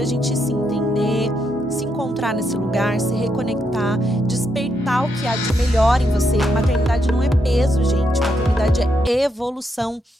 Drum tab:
CC |----------------|----------------|----------------|x---------------|
CP |----------------|----------------|----------------|--------x-------|
SD |----------------|----------------|----------------|-----------r--r-|
BD |----------------|----------------|----------------|o---------o-o---|

CC |----------------|
CP |--------x-------|
SD |-----------r----|
BD |o---------o-o---|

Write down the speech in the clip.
a gente se entender, se encontrar nesse lugar, se reconectar, despertar o que há de melhor em você. Maternidade não é peso, gente. Maternidade é evolução,